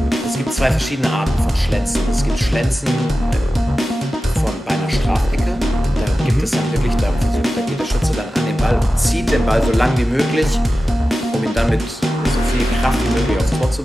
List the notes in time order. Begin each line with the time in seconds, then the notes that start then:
Already playing: A#3
0.00 C#2
0.12 D#4, snare, open hi-hat
0.23 A#3, snare
0.35 C#3, snare, ride
0.46 D#4, snare
0.57 D#1, ride
0.69 D#3, kick
0.81 snare, ride
1.03 D#3, snare, ride
1.26 D#1 C#3, snare, ride
1.38 A#3, kick
1.49 kick, ride
1.72 A#3, kick, ride
1.84 D#1
1.95 D#1 D#4, snare, ride
2.07 A#3
2.18 C#3, ride
2.30 D#4, snare
2.41 D#1, kick, ride
2.53 D#3, snare
2.63 kick, ride
2.86 D#3, snare, ride
2.98 snare
3.09 D#1 C#3, ride
3.21 A#3
3.32 kick, ride
3.55 A#3, kick, ride
3.67 C#2
3.78 D#4, snare, open hi-hat
3.90 A#3, snare
4.01 C#3, snare, ride
4.13 D#4, snare
4.24 D#1, ride
4.36 D#3, kick
4.47 snare, ride
4.70 D#3, snare, ride
4.92 D#1 C#3, snare, ride
5.04 A#3, kick
5.16 kick, ride
5.38 A#3, kick, ride
5.51 D#1
5.61 D#1 D#4, snare, ride
5.73 A#3
5.84 C#3, ride
5.96 D#4, snare
6.07 D#1, kick, ride
6.19 D#3, snare
6.30 kick, ride
6.53 D#3, snare, ride
6.65 snare
6.76 D#1 C#3, ride
6.88 A#3
6.99 kick, ride
7.21 A#3, kick, ride
7.34 C#2
7.44 D#4, snare, open hi-hat
7.56 A#3, snare
7.67 C#3, snare, ride
7.79 D#4, snare
7.90 D#1, ride
8.02 D#3, kick
8.13 snare, ride
8.36 D#3, snare, ride
8.59 D#1 C#3, snare, ride
8.71 A#3, kick
8.82 kick, ride
9.05 A#3, kick, ride
9.17 D#1
9.28 D#1 D#4, snare, ride
9.40 A#3
9.51 C#3, ride
9.62 D#4, snare
9.73 D#1, kick, ride
9.85 D#3, snare
9.96 kick, ride
10.19 D#3, snare, ride
10.31 snare
10.42 D#1 C#3, ride
10.54 A#3
10.65 kick, ride
10.88 A#3, kick, ride
11.00 C#2
11.11 D#4, snare, open hi-hat
11.23 A#3, snare
11.34 C#3, snare, ride
11.46 D#4, snare
11.56 D#1, ride, noise sweep
11.69 D#3, kick
11.80 snare, ride
12.03 D#3, snare, ride
12.25 D#1 C#3, snare, open hi-hat
12.37 A#3, snare
12.48 snare, ride
12.60 snare, open hi-hat
12.71 A#3, snare
12.83 snare, ride
12.94 A#1 D#4, snare, ride
13.00 snare, ride
13.06 A#3, snare, ride
13.11 snare, ride
13.17 G#1 C#3, snare, ride
13.29 A#1 D#4, snare
13.40 D#1, kick, ride
13.52 D#3, snare
13.63 kick, ride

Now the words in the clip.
es gibt zwei verschiedene Arten von Schlenzen. Es gibt Schlenzen äh, von, bei einer Strafecke. Da gibt Mhm. es dann wirklich, da versucht, da geht der Schütze dann an den Ball und zieht den Ball so lang wie möglich, um ihn dann mit so viel Kraft wie möglich aufs Tor zu